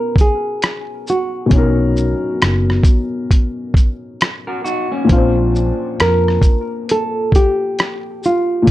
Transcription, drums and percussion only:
0.16 kick loud
0.16 closed hi-hat soft
0.16 shaker soft
0.62 cross-stick loud
0.62 closed hi-hat medium
1.07 shaker soft
1.51 kick loud
1.51 closed hi-hat medium
1.97 shaker soft
2.42 cross-stick medium
2.42 closed hi-hat medium
2.70 cross-stick soft
2.83 kick loud
2.83 closed hi-hat medium
2.83 shaker medium
3.31 kick medium
3.31 closed hi-hat medium
3.74 kick medium
3.74 closed hi-hat soft
3.74 shaker soft
4.21 cross-stick loud
4.21 closed hi-hat medium
4.66 shaker soft
5.09 kick medium
5.09 closed hi-hat medium
5.55 shaker soft
6.00 cross-stick loud
6.00 closed hi-hat medium
6.28 cross-stick soft
6.42 kick medium
6.42 closed hi-hat medium
6.42 shaker medium
6.89 closed hi-hat medium
7.32 kick medium
7.32 closed hi-hat soft
7.32 shaker soft
7.79 cross-stick medium
7.79 closed hi-hat medium
8.23 shaker soft

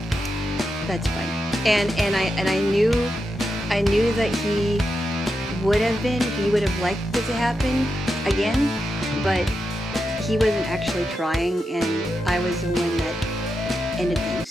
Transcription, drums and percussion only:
0.12 kick loud
0.12 open hi-hat medium
0.58 snare loud
0.58 open hi-hat medium
1.05 kick loud
1.05 open hi-hat medium
1.52 snare loud
1.52 open hi-hat medium
1.77 snare medium
1.89 snare medium
1.99 kick loud
1.99 open hi-hat medium
1.99 crash loud
2.46 snare loud
2.46 open hi-hat medium
2.93 kick loud
2.93 open hi-hat medium
3.40 snare loud
3.40 open hi-hat medium
3.87 kick loud
3.87 open hi-hat medium
4.33 snare loud
4.33 open hi-hat medium
4.80 kick loud
4.80 open hi-hat medium
5.26 snare loud
5.26 open hi-hat medium
5.73 kick loud
5.73 open hi-hat medium
6.20 snare loud
6.20 open hi-hat soft
6.55 snare soft
6.66 kick medium
6.66 open hi-hat medium
7.13 snare loud
7.13 open hi-hat medium
7.60 kick loud
7.60 open hi-hat medium
8.07 snare loud
8.07 open hi-hat medium
8.31 kick loud
8.54 kick loud
8.54 open hi-hat medium
9.02 snare medium
9.12 high tom medium
9.24 mid tom medium
9.36 floor tom medium
9.47 kick loud
9.47 open hi-hat medium
9.70 open hi-hat medium
9.94 snare medium
9.94 open hi-hat medium
10.08 snare soft
10.18 open hi-hat soft
10.41 kick loud
10.41 open hi-hat medium
10.64 open hi-hat medium
10.87 snare loud
10.87 open hi-hat medium
11.11 open hi-hat medium
11.34 kick loud
11.34 open hi-hat medium
11.57 open hi-hat medium
11.81 snare loud
11.81 open hi-hat medium
12.05 open hi-hat medium
12.28 kick medium
12.28 open hi-hat medium
12.52 open hi-hat medium
12.76 snare loud
12.76 open hi-hat medium
12.99 kick loud
12.99 open hi-hat soft
13.22 kick loud
13.22 open hi-hat medium
13.46 open hi-hat medium
13.69 snare medium
13.69 open hi-hat medium
13.93 open hi-hat soft
14.16 kick loud
14.16 open hi-hat medium
14.40 open hi-hat medium

